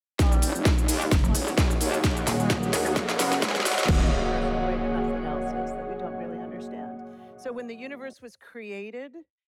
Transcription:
0.19 wobble bass D#1, ambient pad A#3 F#4 G#4 D#5 F#5, kick, snare, closed hi-hat, riser, cabasa
0.29 ambient pad C#5, cabasa
0.42 closed hi-hat, open hi-hat, cabasa
0.55 wobble bass F1, cabasa
0.65 kick, snare, closed hi-hat, cabasa
0.78 cabasa
0.88 wobble bass D#2, open hi-hat, cabasa
1.01 cabasa
1.11 wobble bass F#1, kick, snare, closed hi-hat, cabasa
1.24 ambient pad F#5, cabasa
1.35 wobble bass D#1, closed hi-hat, open hi-hat, cabasa
1.47 snare, cabasa
1.58 kick, snare, closed hi-hat, cabasa
1.71 cabasa
1.81 wobble bass D#2, closed hi-hat, open hi-hat, cabasa
1.94 cabasa
2.04 kick, snare, closed hi-hat, cabasa
2.17 cabasa
2.27 wobble bass D#1, snare, closed hi-hat, open hi-hat, cabasa
2.40 cabasa
2.50 kick, snare, closed hi-hat, cabasa
2.63 cabasa
2.73 wobble bass D#2, snare, closed hi-hat, open hi-hat, cabasa
2.86 cabasa
2.96 wobble bass D#1, kick, snare, closed hi-hat, cabasa
3.09 snare, cabasa
3.19 wobble bass F#1, snare, closed hi-hat, open hi-hat, cabasa
3.32 snare, cabasa
3.42 kick, snare, closed hi-hat, cabasa
3.49 snare
3.55 snare, closed hi-hat, cabasa
3.60 snare
3.65 snare, closed hi-hat, open hi-hat, cabasa
3.72 snare
3.78 snare, cabasa
3.83 snare
3.88 wobble bass D#1, ambient pad G#4, kick, crash, impact
3.96 ambient pad C#5
4.03 ambient pad F#5

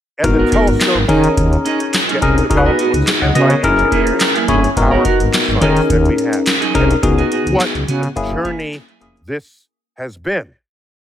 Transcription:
0.23 fm bass G#1, tine electric piano B3 D#4 F#4 A#4, muted clean electric guitar stroke, kick, closed hi-hat
0.39 clean electric guitar B3 F#4 A#4
0.52 clean electric guitar B3 F#4 A#4, kick, closed hi-hat
0.67 fm bass G#1, muted clean electric guitar stroke, closed hi-hat
0.80 muted clean electric guitar stroke, snare, clap, closed hi-hat
0.95 fm bass G#1, muted clean electric guitar stroke
1.08 fm bass D#3, tine electric piano C#4 D#4 G#4 A#4, clean electric guitar C#4 D#4 G#4, kick, closed hi-hat
1.24 muted clean electric guitar stroke, closed hi-hat
1.37 fm bass D#2, muted clean electric guitar stroke, kick, closed hi-hat
1.52 muted clean electric guitar stroke, closed hi-hat
1.65 clean electric guitar C#4 D#4 G#4, closed hi-hat
1.80 muted clean electric guitar stroke, closed hi-hat
1.93 muted clean electric guitar stroke, snare, clap, closed hi-hat
2.08 clean electric guitar C#4 D#4 G#4, closed hi-hat
2.22 fm bass C2, tine electric piano C#4 D#4 G#4 A#4, clean electric guitar C#4 D#4 G#4, kick, closed hi-hat
2.37 muted clean electric guitar stroke, closed hi-hat
2.50 fm bass C#2, tine electric piano D#4 F#4 G#4 A#4, muted clean electric guitar stroke, kick, closed hi-hat
2.57 tine electric piano B4
2.65 clean electric guitar B3 F#4 G#4
2.78 clean electric guitar B3 F#4 G#4, closed hi-hat
2.94 fm bass C#2, muted clean electric guitar stroke, closed hi-hat
3.07 muted clean electric guitar stroke, snare, clap, closed hi-hat
3.22 fm bass C#2, tine electric piano D#5 F#5, muted clean electric guitar stroke
3.35 fm bass C#3, clean electric guitar B3 F#4 G#4, tine electric piano B4 D#5, closed hi-hat
3.50 tine electric piano A#4 C#5, muted clean electric guitar stroke, closed hi-hat
3.63 fm bass F#1, tine electric piano C#4 E4 G#4 A#4, muted clean electric guitar stroke, kick, closed hi-hat
3.78 muted clean electric guitar stroke, closed hi-hat
3.91 clean electric guitar A#3 E4 G#4, kick, closed hi-hat
4.07 muted clean electric guitar stroke, closed hi-hat
4.20 muted clean electric guitar stroke, snare, clap, closed hi-hat
4.34 clean electric guitar A#3 E4 G#4, closed hi-hat
4.48 fm bass G1, clean electric guitar A#3 E4 G#4, tine electric piano C#4 E4 G#4 C#5, kick, closed hi-hat
4.63 muted clean electric guitar stroke, closed hi-hat
4.76 fm bass G#1, tine electric piano B3 D#4 F#4 A#4, muted clean electric guitar stroke, kick, closed hi-hat
4.91 clean electric guitar B3 F#4 A#4
5.05 clean electric guitar B3 F#4 A#4, kick, closed hi-hat
5.20 fm bass G#1, muted clean electric guitar stroke, closed hi-hat
5.33 muted clean electric guitar stroke, snare, clap, closed hi-hat
5.48 fm bass G#1, muted clean electric guitar stroke
5.61 fm bass D#3, clean electric guitar C#4 D#4 G#4, tine electric piano C#4 D#4 G#4 A#4, kick, closed hi-hat
5.76 muted clean electric guitar stroke, closed hi-hat
5.90 fm bass D#2, muted clean electric guitar stroke, kick, closed hi-hat
6.05 muted clean electric guitar stroke, closed hi-hat
6.18 closed hi-hat
6.33 muted clean electric guitar stroke, closed hi-hat
6.46 muted clean electric guitar stroke, snare, clap, closed hi-hat
6.61 clean electric guitar C#4 D#4 G#4, closed hi-hat
6.74 fm bass C2, tine electric piano C#4 D#4 G#4 A#4, clean electric guitar C#4 D#4 G#4, kick, closed hi-hat
6.90 muted clean electric guitar stroke, closed hi-hat
7.03 fm bass C#2, tine electric piano B3 D#4 F#4 G#4, muted clean electric guitar stroke, kick, closed hi-hat
7.18 clean electric guitar B3 F#4 G#4, closed hi-hat
7.31 clean electric guitar B3 F#4 G#4, closed hi-hat
7.47 fm bass C#2, muted clean electric guitar stroke, closed hi-hat
7.60 muted clean electric guitar stroke, snare, clap, closed hi-hat
7.75 fm bass C#2, muted clean electric guitar stroke, closed hi-hat
7.88 fm bass C#3, clean electric guitar B3 F#4 G#4, closed hi-hat
8.03 muted clean electric guitar stroke, closed hi-hat
8.16 fm bass F#1, tine electric piano A#3 C#4 E4 G#4, muted clean electric guitar stroke, kick, closed hi-hat
8.31 muted clean electric guitar stroke
8.44 clean electric guitar A#3 E4 G#4, kick, closed hi-hat
8.60 muted clean electric guitar stroke, closed hi-hat
8.73 snare, clap, closed hi-hat
8.88 clean electric guitar A#3 E4 G#4, closed hi-hat
9.01 fm bass F1, tine electric piano A#3 C#4 E4 G#4, clean electric guitar A#3 E4 G#4, closed hi-hat
9.16 muted clean electric guitar stroke, closed hi-hat

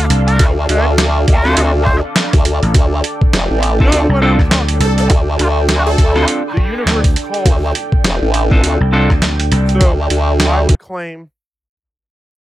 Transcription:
Already playing: analog synth pad D4 A4 D5 F5
0.10 slap bass C2, closed hi-hat
0.28 closed hi-hat
0.39 wobble bass D2, kick, closed hi-hat
0.69 wobble bass D2, closed hi-hat
0.98 snare, closed hi-hat
1.28 wobble bass D2, kick, closed hi-hat
1.45 clean electric guitar C4 D4 F4 A4, cross-stick
1.57 wobble bass D2, closed hi-hat
1.87 kick
2.16 snare, closed hi-hat
2.33 wobble bass D2, kick, closed hi-hat
2.45 closed hi-hat
2.63 slap bass A1, closed hi-hat
2.74 wobble bass D2, analog synth pad G5, kick, closed hi-hat
3.04 closed hi-hat
3.21 kick
3.33 wobble bass F1, snare, closed hi-hat
3.51 wobble bass A1
3.63 closed hi-hat
3.80 clean electric guitar C4 D4 F4 A4, kick
3.92 wobble bass D2, closed hi-hat
4.09 slap bass C2
4.22 clean electric guitar C4 D4 F4 A4
4.39 slap bass D2, kick, cross-stick
4.51 snare, closed hi-hat
4.69 closed hi-hat
4.80 slap bass C2, digital synth lead A4, closed hi-hat
4.98 digital synth lead A4, closed hi-hat
5.10 wobble bass D2, kick, closed hi-hat
5.39 wobble bass D2, closed hi-hat
5.69 snare, closed hi-hat
5.87 digital synth lead A4
5.98 wobble bass D2, kick, closed hi-hat
6.16 clean electric guitar C4 D4 F4 A4, cross-stick
6.28 closed hi-hat
6.57 kick
6.86 slap bass D2, snare, closed hi-hat
7.04 kick, closed hi-hat
7.16 closed hi-hat
7.34 closed hi-hat
7.45 wobble bass D2, kick, closed hi-hat
7.75 closed hi-hat
7.92 kick
8.04 wobble bass F1, snare, closed hi-hat
8.22 wobble bass A1
8.34 closed hi-hat
8.51 clean electric guitar C4 D4 F4 A4, kick
8.63 wobble bass D2, closed hi-hat
8.81 slap bass C2
8.92 clean electric guitar C4 D4 F4 A4
9.10 slap bass D2, kick, cross-stick
9.22 snare, closed hi-hat
9.40 closed hi-hat
9.52 slap bass C2, closed hi-hat
9.69 closed hi-hat
9.81 wobble bass D2, kick, closed hi-hat
10.10 wobble bass D2, closed hi-hat
10.40 snare, closed hi-hat
10.69 wobble bass D2, kick, closed hi-hat

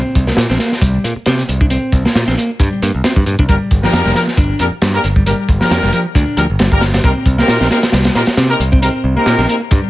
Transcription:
Already playing: picked electric bass C4
0.15 picked electric bass C2, kick, closed hi-hat
0.27 picked electric bass A#3, snare
0.37 picked electric bass A#2, snare, closed hi-hat
0.50 picked electric bass A#1 C4, snare
0.59 picked electric bass A#3, snare, closed hi-hat
0.72 snare
0.81 picked electric bass C2 G3, kick, closed hi-hat
1.04 picked electric bass A#2 A#3, closed hi-hat
1.16 muted picked electric bass stroke
1.26 picked electric bass C3 C4, snare, closed hi-hat
1.39 closed hi-hat
1.49 picked electric bass C2, closed hi-hat
1.61 picked electric bass D4, kick
1.70 picked electric bass C4, closed hi-hat
1.92 picked electric bass C2, kick, closed hi-hat
2.05 picked electric bass A#3, muted picked electric bass stroke, snare
2.15 picked electric bass A#2, snare, closed hi-hat
2.27 picked electric bass A#1 C4, snare
2.38 picked electric bass A#3, closed hi-hat
2.60 picked electric bass G2 G3, kick, closed hi-hat
2.82 picked electric bass G2 A#3, closed hi-hat
2.95 picked electric bass C2
3.04 picked electric bass C4, snare, closed hi-hat
3.16 picked electric bass G2, kick
3.26 picked electric bass G2, closed hi-hat
3.39 picked electric bass C2 D4, kick
3.49 picked electric bass G1 G3, brass ensemble A#3 D4 G4 A#4, kick, closed hi-hat
3.71 picked electric bass G1, kick, closed hi-hat
3.83 picked electric bass F3, brass ensemble A#3 D4 G4 A#4, snare
3.93 picked electric bass F2, snare, closed hi-hat
4.05 picked electric bass F1 G3, snare
4.15 picked electric bass F3, brass ensemble A#3 D4 G4 A#4, snare, closed hi-hat
4.28 snare
4.37 picked electric bass G1 D4, kick, closed hi-hat
4.59 picked electric bass F2 F3, brass ensemble A#3 D4 G4 A#4, closed hi-hat
4.72 muted picked electric bass stroke
4.82 picked electric bass G2 G3, snare, closed hi-hat
4.95 brass ensemble A#3 D4 G4 A#4, closed hi-hat
5.04 picked electric bass G1, closed hi-hat
5.16 picked electric bass G3, kick
5.26 picked electric bass G3, brass ensemble A#3 D4 G4 A#4, closed hi-hat
5.49 picked electric bass G1, kick, closed hi-hat
5.61 picked electric bass F3, brass ensemble A#3 D4 G4 A#4, muted picked electric bass stroke, snare
5.71 picked electric bass F2, snare, closed hi-hat
5.83 picked electric bass F1 G3, snare
5.93 picked electric bass F3, brass ensemble A#3 D4 G4 A#4, closed hi-hat
6.15 picked electric bass D2 D4, kick, closed hi-hat
6.37 picked electric bass D2 F3, brass ensemble A#3 D4 G4 A#4, closed hi-hat
6.50 picked electric bass G1
6.59 picked electric bass G1 G3, snare, closed hi-hat
6.72 picked electric bass G1, brass ensemble A#3 D4 G4 A#4, kick
6.81 snare, closed hi-hat
6.94 picked electric bass G3, snare, closed hi-hat
7.04 picked electric bass C2 C4, brass ensemble C4 D#4 G4 A#4, kick, closed hi-hat
7.26 picked electric bass C2, kick, closed hi-hat
7.38 picked electric bass A#3, brass ensemble C4 D#4 G4 A#4, snare
7.48 picked electric bass A#2, snare, closed hi-hat
7.61 picked electric bass A#1 C4, snare
7.71 picked electric bass A#3, brass ensemble C4 D#4 G4 A#4, snare, closed hi-hat
7.83 snare, closed hi-hat
7.92 picked electric bass C2 G3, snare, closed hi-hat
8.04 snare, closed hi-hat
8.15 picked electric bass A#2 A#3, brass ensemble C4 D#4 G4 A#4, snare, closed hi-hat
8.26 muted picked electric bass stroke, snare, closed hi-hat
8.37 picked electric bass C3 C4, snare, closed hi-hat
8.50 brass ensemble C4 D#4 G4 A#4, closed hi-hat
8.60 picked electric bass C2, closed hi-hat
8.72 picked electric bass C4, kick
8.82 picked electric bass C4, brass ensemble C4 D#4 G4 A#4, closed hi-hat
9.04 picked electric bass C2
9.17 picked electric bass A#3, brass ensemble C4 D#4 G4 A#4, muted picked electric bass stroke
9.26 picked electric bass A#2, snare, closed hi-hat
9.38 picked electric bass A#1 C4, snare
9.49 picked electric bass A#3, brass ensemble C4 D#4 G4 A#4, closed hi-hat
9.71 picked electric bass G2 G3, kick, closed hi-hat

